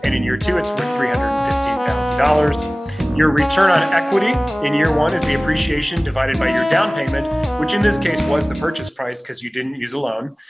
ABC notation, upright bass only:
X:1
M:4/4
L:1/16
Q:"Swing 16ths" 1/4=81
K:G#m
V:1 name="Upright bass" clef=bass
G,,,2 z4 z A,,, z2 B,,,2 D,,3 =G,,, | G,,,2 z4 z B,,, z2 A,,,2 =F,,,4 | G,,,2 z4 z A,,, z2 B,,,2 D,,3 =G,,, |]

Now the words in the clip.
And in year two, it's worth $315,000. Your return on equity in year one is the appreciation divided by your down payment, which in this case was the purchase price because you didn't use a loan.